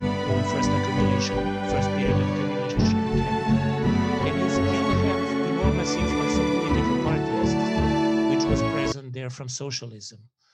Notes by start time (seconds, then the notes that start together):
Already playing: G3 B3 D4 B4 D5 G5 B5
0.28 G1 B3 G4 E5
0.64 G1 B3 D5
0.99 G1 G3 B3 C#5
1.35 G1 G3 B3 G4 B4 G5
1.71 G1 B3 D5
2.06 G1 D3 G3 B3 C#5 D5
2.43 B4
2.78 F#1 C#3 F#3 A3 F#4 A4 F#5 A5
3.14 F#1 A3 F#4
3.49 F#1 A3 C#5
3.85 F#1 F#3 A3 B3 D5 B5
4.21 F#1 A3 C#4 F#4 C#5 C#6
4.56 F#1 A3
4.92 F#1 F#3 A3 A4
5.29 A4
5.63 D2 D3 F#3 A3 D4 E4 B4 D6
5.99 D2 A3 D4
6.35 D2 F#3 A3
6.70 D2 D3 A3 B3 B5
7.06 D2 A3 D4 A4 A5
7.42 D2 F#3 A3 D5
7.77 D2 D3 A3
8.48 A1 A3 C#4 E4 A4 C#5 E5 C#6
8.85 A1 A3 A4